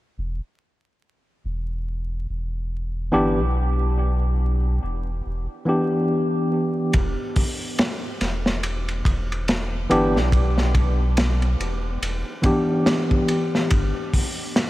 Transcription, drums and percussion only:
6.93 kick medium
6.93 ride medium
7.36 kick medium
7.36 open hi-hat medium
7.79 snare loud
7.79 ride medium
8.21 snare soft
8.21 ride medium
8.46 snare medium
8.63 ride medium
8.88 ride soft
9.05 kick medium
9.05 ride medium
9.32 ride soft
9.48 snare medium
9.48 ride medium
9.91 ride medium
10.16 snare soft
10.32 kick loud
10.32 ride medium
10.58 snare soft
10.75 kick medium
10.75 ride medium
11.17 snare loud
11.17 ride medium
11.42 ride soft
11.60 ride medium
12.03 ride medium
12.43 kick medium
12.43 ride medium
12.86 snare loud
12.86 ride medium
13.11 kick medium
13.28 ride medium
13.55 snare soft
13.71 kick medium
13.71 ride medium
14.14 kick medium
14.14 open hi-hat medium
14.56 snare loud
14.56 ride medium

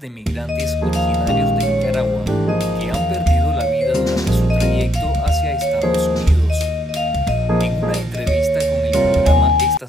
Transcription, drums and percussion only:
0.26 ride soft
0.59 hi-hat pedal medium
0.59 ride soft
0.93 hi-hat pedal soft
0.93 ride medium
1.14 ride soft
1.27 ride soft
1.60 hi-hat pedal soft
1.60 ride medium
1.81 ride soft
1.94 ride soft
2.27 ride soft
2.60 hi-hat pedal medium
2.60 ride medium
2.81 ride soft
2.94 hi-hat pedal soft
2.94 ride medium
3.14 ride soft
3.27 ride medium
3.60 ride soft
3.94 hi-hat pedal soft
3.94 mid tom soft
4.05 snare soft
4.16 snare medium
4.27 kick medium
4.27 ride medium
4.60 hi-hat pedal medium
4.60 ride medium
4.81 ride soft
4.93 hi-hat pedal medium
4.93 ride medium
5.14 ride soft
5.27 ride soft
5.61 hi-hat pedal soft
5.61 ride medium
5.81 ride soft
5.94 ride medium
6.15 snare soft
6.27 ride soft
6.60 hi-hat pedal medium
6.60 ride medium
6.94 hi-hat pedal soft
6.94 ride medium
7.14 ride soft
7.27 ride soft
7.60 ride soft
7.94 hi-hat pedal medium
7.94 ride medium
8.14 ride soft
8.27 ride medium
8.60 hi-hat pedal medium
8.60 ride medium
8.93 hi-hat pedal soft
8.93 ride medium
9.14 ride soft
9.26 ride medium
9.59 hi-hat pedal medium
9.59 ride medium

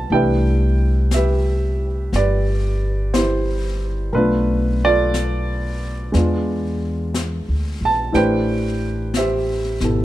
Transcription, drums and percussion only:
0.10 brush sweep soft
1.11 brush sweep soft
1.11 snare soft
1.11 hi-hat pedal medium
2.13 brush sweep soft
2.13 snare soft
3.14 brush sweep soft
3.14 snare soft
3.14 hi-hat pedal soft
4.14 brush sweep soft
5.14 brush sweep soft
5.14 snare soft
5.14 hi-hat pedal soft
6.14 brush sweep soft
6.14 snare soft
7.14 brush sweep soft
7.14 snare soft
7.14 hi-hat pedal soft
8.14 brush sweep soft
8.14 snare soft
9.14 brush sweep soft
9.14 snare soft
9.14 hi-hat pedal soft
9.80 snare soft

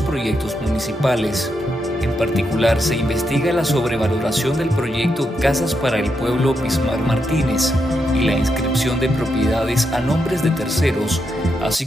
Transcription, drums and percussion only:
0.49 cabasa medium
0.66 cabasa soft
1.17 cabasa medium
1.33 cabasa soft
1.84 cabasa medium
2.01 cabasa soft
2.51 high tom medium
2.51 cabasa medium
2.68 cabasa soft
2.85 high tom medium
3.19 cabasa medium
3.36 cabasa soft
3.69 high tom medium
3.86 cabasa medium
4.03 cabasa soft
4.54 cabasa medium
4.71 cabasa soft
5.21 cabasa medium
5.38 cabasa soft
5.89 cabasa medium
6.05 cabasa soft
6.56 cabasa medium
6.73 cabasa medium
7.23 cabasa medium
7.40 cabasa soft
7.91 high tom medium
7.91 cabasa medium
8.08 cabasa soft
8.24 high tom medium
8.58 cabasa medium
8.75 cabasa soft
9.09 high tom medium
9.26 cabasa medium
9.42 cabasa soft
9.93 cabasa medium
10.10 cabasa soft
10.60 cabasa medium
10.77 cabasa soft
11.28 cabasa medium
11.45 cabasa soft

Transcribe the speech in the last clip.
proyectos municipales. En particular, se investiga la sobrevaloración del proyecto Casas para el Pueblo Bismar Martínez y la inscripción de propiedades a nombres de terceros, así